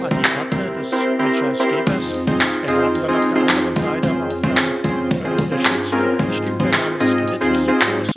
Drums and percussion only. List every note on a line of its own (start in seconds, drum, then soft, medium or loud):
0.11 kick loud
0.24 clap loud
0.24 closed hi-hat loud
0.52 kick loud
0.52 closed hi-hat medium
1.87 kick loud
1.87 closed hi-hat loud
1.87 crash loud
2.14 closed hi-hat medium
2.27 kick loud
2.41 clap loud
2.41 closed hi-hat loud
2.68 closed hi-hat medium
2.95 closed hi-hat medium
3.22 closed hi-hat medium
3.49 clap loud
3.49 closed hi-hat medium
3.76 kick loud
3.76 closed hi-hat medium
4.03 kick loud
4.03 closed hi-hat loud
4.30 closed hi-hat medium
4.44 kick loud
4.57 clap loud
4.57 closed hi-hat loud
4.84 kick loud
4.84 closed hi-hat medium
5.11 kick loud
5.11 closed hi-hat medium
5.38 kick loud
5.38 closed hi-hat medium
5.65 clap loud
5.65 closed hi-hat medium
5.92 closed hi-hat medium
6.19 kick loud
6.19 closed hi-hat medium
6.47 closed hi-hat medium
6.60 kick loud
6.73 clap loud
6.73 closed hi-hat loud
7.00 closed hi-hat medium
7.28 closed hi-hat medium
7.55 closed hi-hat medium
7.81 clap loud
7.81 closed hi-hat medium
8.08 closed hi-hat medium